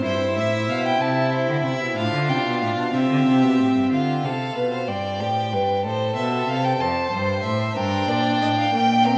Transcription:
0.03 cello G2, viola E4, violin C5 E5
0.36 cello A2, violin E5
0.68 cello B2, violin F5
0.86 violin G5
1.00 cello C3, violin E4 A5
1.33 violin C5
1.49 cello D3
1.64 cello C3, violin E5
1.80 cello B2
1.96 cello A2, viola D4, violin F4 F5
2.13 cello D3
2.29 cello C3, violin G5
2.45 cello B2
2.62 cello A2, violin F5
2.77 cello B2
2.93 cello C3, viola C4, violin G4 E5
3.10 cello D3
3.27 cello C3
3.42 cello B2
3.59 cello A2
3.76 cello G2
3.92 cello D3, violin F4 F5
4.23 cello C3, violin A4
4.55 cello B2, violin B4
4.71 violin C5
4.88 cello G2, violin D5 G5
5.20 cello A2, violin G4
5.52 cello G2, violin B4
5.85 cello A2, violin A4 C5
6.16 cello B2, violin E5
6.49 cello C3, violin F5
6.65 violin G5
6.81 cello F2, violin C5 A5
7.12 cello G2, violin C5
7.44 cello A2, violin E5
7.76 cello G2, viola D4, violin A#4 G5
8.08 cello A#2, violin D5
8.41 cello A2, violin D#5
8.58 violin F5
8.74 cello A#2, viola A#3, violin G5
9.06 viola C4, violin A#4

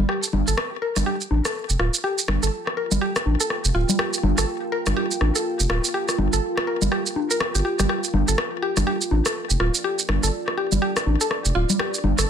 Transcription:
0.09 ambient pad F4, synth arpeggio sound G4, cross-stick
0.23 shaker
0.33 sub bass G1, high conga, low conga
0.48 sub bass G1, synth arpeggio sound A4, shaker
0.54 ambient pad G5, cross-stick
0.79 ambient pad A#4, synth arpeggio sound A#4
0.97 sub bass G1, cross-stick, high conga, low conga, shaker
1.06 synth arpeggio sound G4
1.21 shaker
1.31 sub bass A1, high conga
1.45 synth arpeggio sound A4, cross-stick, shaker
1.70 sub bass F1, shaker
1.79 sub bass D1, synth arpeggio sound F4, cross-stick
1.94 shaker
2.04 synth arpeggio sound G4
2.19 shaker
2.28 sub bass G1, cross-stick, high conga, low conga
2.43 sub bass G1, synth arpeggio sound A4, shaker
2.67 cross-stick
2.77 synth arpeggio sound A#4
2.92 sub bass G1, low conga, shaker
3.01 synth arpeggio sound G4
3.16 cross-stick, shaker
3.26 sub bass A1, high conga
3.40 synth arpeggio sound A4, shaker
3.50 cross-stick
3.65 sub bass F1, shaker
3.75 sub bass D1, synth arpeggio sound F4
3.89 low conga, shaker
3.99 synth arpeggio sound G4, cross-stick
4.14 shaker
4.23 sub bass G1, high conga, low conga
4.38 sub bass G1, synth arpeggio sound A4, cross-stick, shaker
4.72 synth arpeggio sound A#4
4.87 sub bass G1, cross-stick, high conga, low conga, shaker
4.97 synth arpeggio sound G4
5.11 shaker
5.21 sub bass A1, cross-stick, high conga
5.36 synth arpeggio sound A4, shaker
5.60 sub bass F1, shaker
5.70 sub bass D1, synth arpeggio sound F4, cross-stick
5.84 shaker
5.94 synth arpeggio sound G4
6.09 cross-stick, shaker
6.18 sub bass G1, high conga, low conga
6.33 sub bass G1, synth arpeggio sound A4, shaker
6.58 cross-stick
6.67 synth arpeggio sound A#4
6.82 sub bass G1, low conga, shaker
6.92 synth arpeggio sound G4, cross-stick
7.06 shaker
7.16 high conga
7.31 synth arpeggio sound A#4, shaker
7.41 cross-stick
7.55 sub bass G1, synth arpeggio sound G4, shaker
7.65 synth arpeggio sound G4
7.79 sub bass G1, synth arpeggio sound G4, cross-stick, low conga, shaker
7.89 synth arpeggio sound G4, cross-stick
8.04 shaker
8.14 sub bass G1, high conga, low conga
8.28 sub bass G1, synth arpeggio sound A4, shaker
8.34 ambient pad D5, cross-stick
8.62 synth arpeggio sound G4
8.77 sub bass G1, cross-stick, high conga, low conga, shaker
8.87 synth arpeggio sound G4
9.01 shaker
9.11 sub bass A1, high conga
9.26 synth arpeggio sound A4, cross-stick, shaker
9.50 sub bass F1, shaker
9.60 sub bass D1, synth arpeggio sound F4, cross-stick
9.75 shaker
9.84 synth arpeggio sound G4
9.99 shaker
10.09 sub bass G1, cross-stick, high conga, low conga
10.23 sub bass G1, synth arpeggio sound A4, shaker
10.48 cross-stick
10.58 synth arpeggio sound G4
10.72 sub bass G1, low conga, shaker
10.82 synth arpeggio sound G4
10.97 cross-stick, shaker
11.06 sub bass A1, high conga
11.21 synth arpeggio sound A4, shaker
11.31 cross-stick
11.45 sub bass F1, shaker
11.55 sub bass D1, synth arpeggio sound F4
11.70 low conga, shaker
11.79 synth arpeggio sound G4, cross-stick
11.94 shaker
12.04 sub bass G1, high conga, low conga
12.18 sub bass G1, synth arpeggio sound A4, cross-stick, shaker

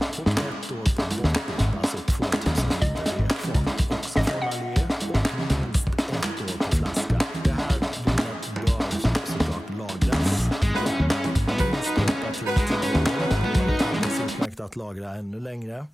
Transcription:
0.01 snare
0.13 closed hi-hat
0.26 fingered electric bass G#2, snare
0.37 snare, clap, closed hi-hat, high conga
0.63 closed hi-hat
0.86 kick, closed hi-hat
0.98 snare
1.10 closed hi-hat, high conga
1.24 fingered electric bass D#2, snare
1.35 snare, clap, closed hi-hat
1.48 snare
1.58 fingered electric bass G#1, snare, closed hi-hat
1.73 high conga
1.84 snare, closed hi-hat
1.97 closed hi-hat
2.08 kick, closed hi-hat
2.22 snare
2.33 snare, clap, closed hi-hat, high conga
2.46 fingered electric bass D#2, snare, closed hi-hat
2.57 fingered electric bass B1, snare, closed hi-hat
2.70 snare, closed hi-hat
2.81 fingered electric bass C#2, synth pluck D#5, kick, closed hi-hat
2.95 snare
3.06 snare, closed hi-hat, muted conga, high conga
3.19 fingered electric bass G#1
3.30 snare, clap, closed hi-hat
3.43 closed hi-hat, muted conga, low conga
3.54 fingered electric bass C#2, kick, closed hi-hat
3.66 snare, high conga
3.78 kick, closed hi-hat
3.91 snare, muted conga
4.03 closed hi-hat
4.16 fingered electric bass G#1, synth pluck D#5, snare, low conga
4.27 synth pluck D#5, snare, clap, closed hi-hat, muted conga, high conga
4.42 synth pluck F#5
4.51 closed hi-hat
4.76 kick, closed hi-hat, muted conga
4.90 snare
5.00 closed hi-hat, high conga
5.14 fingered electric bass G#1, snare, muted conga
5.25 snare, clap, closed hi-hat
5.38 snare, low conga
5.50 fingered electric bass C#2, snare, closed hi-hat
5.62 muted conga, high conga
5.74 kick, closed hi-hat
5.87 kick
5.98 snare, closed hi-hat, muted conga
6.12 snare, low conga
6.23 clap, closed hi-hat, high conga
6.37 closed hi-hat
6.48 closed hi-hat, muted conga
6.60 snare
6.71 fingered electric bass D#2, kick, closed hi-hat
6.85 snare, muted conga
6.96 snare, closed hi-hat, high conga
7.10 fingered electric bass A#1
7.20 snare, clap, closed hi-hat
7.34 closed hi-hat, muted conga, low conga
7.45 fingered electric bass D#2, kick, closed hi-hat
7.58 snare, high conga
7.70 kick, closed hi-hat, muted conga
7.82 snare
7.93 closed hi-hat
8.07 fingered electric bass A#1, snare, low conga
8.18 snare, clap, closed hi-hat, muted conga, high conga
8.43 closed hi-hat
8.56 muted conga
8.67 kick, closed hi-hat
8.80 snare
8.91 closed hi-hat, high conga
9.04 fingered electric bass A#1, snare, muted conga
9.16 snare, clap, closed hi-hat
9.28 snare, low conga
9.40 fingered electric bass D#2, snare, closed hi-hat, muted conga
9.52 closed hi-hat, high conga
9.89 closed hi-hat, muted conga
10.01 muted fingered electric bass stroke, kick, closed hi-hat, low conga
10.12 fingered electric bass D#2, snare, clap, closed hi-hat, high conga
10.19 snare, closed hi-hat
10.26 fingered electric bass G2, snare, closed hi-hat, muted conga
10.32 snare, closed hi-hat
10.37 fingered electric bass A#1, closed hi-hat
10.51 snare
10.62 fingered electric bass G#1, distorted electric guitar G#3, kick, closed hi-hat
10.75 horn section D#4 F#4 B4, snare
10.86 distorted electric guitar C#4, snare, closed hi-hat, muted conga, high conga
11.00 fingered electric bass D#2
11.10 distorted electric guitar C#4, snare, clap, closed hi-hat
11.24 closed hi-hat, muted conga, low conga
11.35 fingered electric bass G#1, kick, closed hi-hat
11.47 distorted electric guitar B3, snare, high conga
11.58 distorted electric guitar F#3, horn section D#4 F#4 B4, kick, closed hi-hat
11.73 distorted electric guitar D#4, snare, muted conga
11.84 horn section D#4 F#4 B4, closed hi-hat
11.97 fingered electric bass G#2, distorted electric guitar G#3, snare, low conga
12.08 distorted electric guitar C#4, snare, clap, closed hi-hat, muted conga, high conga
12.34 closed hi-hat
12.46 horn section D#4 F#4 B4
12.56 distorted electric guitar G#3, kick, closed hi-hat, muted conga
12.70 horn section D#4 F#4 B4, snare
12.82 distorted electric guitar C#4, closed hi-hat, high conga
12.94 fingered electric bass D#2, snare, muted conga
13.06 distorted electric guitar C#4, snare, clap, closed hi-hat
13.18 snare, low conga
13.31 fingered electric bass G#1, snare, closed hi-hat
13.44 distorted electric guitar B3, muted conga, high conga
13.55 distorted electric guitar F#3, kick, closed hi-hat
13.68 distorted electric guitar D#4, kick
13.79 horn section D#4 F#4 B4, snare, closed hi-hat, muted conga
13.92 distorted electric guitar G#3, snare, low conga
14.03 distorted electric guitar C#4, clap, closed hi-hat, high conga
14.17 closed hi-hat
14.28 closed hi-hat, muted conga
14.41 snare

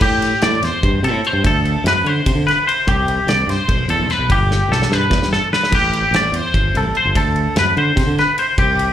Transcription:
0.01 fingered electric bass A2, clean electric guitar G4, kick, crash
0.22 snare, ride
0.42 fingered electric bass A2, clean electric guitar D5, snare, ride
0.62 fingered electric bass E2, clean electric guitar C5, snare, ride
0.83 fingered electric bass G2, kick, ride
1.03 fingered electric bass C3, clean electric guitar A4, ride
1.12 fingered electric bass A2
1.24 clean electric guitar C5, ride
1.33 fingered electric bass G2
1.44 fingered electric bass D2, clean electric guitar A4, kick, ride
1.65 ride
1.84 fingered electric bass F#2, clean electric guitar B4, snare, ride
2.04 fingered electric bass D3, clean electric guitar C5, ride
2.26 fingered electric bass C3, kick, ride
2.35 fingered electric bass D3
2.47 clean electric guitar B4, snare, ride
2.67 clean electric guitar C5, ride
2.87 fingered electric bass C2, clean electric guitar G4, kick, ride
3.08 ride
3.27 fingered electric bass C2, clean electric guitar D5, snare, ride
3.47 fingered electric bass G2, clean electric guitar C5, snare, ride
3.68 fingered electric bass B1, kick, ride
3.88 fingered electric bass E2, clean electric guitar A4, ride
4.00 fingered electric bass C2
4.10 clean electric guitar B4, snare, ride
4.19 fingered electric bass B1
4.29 fingered electric bass G1, clean electric guitar G4, kick, ride
4.51 snare
4.69 fingered electric bass B1, clean electric guitar A4, snare
4.82 snare
4.90 fingered electric bass G2, clean electric guitar B4, snare
5.10 fingered electric bass E2, kick, snare
5.19 fingered electric bass G2, snare
5.33 clean electric guitar A4, snare
5.53 clean electric guitar B4, snare
5.63 snare
5.72 fingered electric bass A1, clean electric guitar G4, kick, crash, ride
5.93 ride
6.11 fingered electric bass A1, snare, ride
6.16 clean electric guitar D5
6.32 fingered electric bass E2, clean electric guitar C5, ride
6.54 fingered electric bass G1, kick, ride
6.74 fingered electric bass C2, clean electric guitar A4, ride
6.85 fingered electric bass A1
6.95 clean electric guitar C5, ride
7.05 fingered electric bass G1
7.15 fingered electric bass D2, clean electric guitar A4, kick, ride
7.36 ride
7.56 fingered electric bass F#2, clean electric guitar B4, snare, ride
7.77 fingered electric bass D3, clean electric guitar C5, ride
7.96 fingered electric bass C3, kick, snare, ride
8.07 fingered electric bass D3
8.18 clean electric guitar B4, snare, ride
8.38 clean electric guitar C5, ride
8.58 fingered electric bass C2, clean electric guitar G4, kick, ride
8.79 ride

